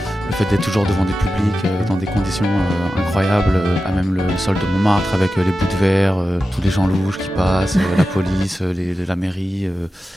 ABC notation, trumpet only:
X:1
M:4/4
L:1/16
Q:"Swing 16ths" 1/4=113
K:Bm
V:1 name="Trumpet"
A2 B2 c2 A8 z2 | A2 B4 c e6 z3 | A2 B6 A6 z2 | z16 |]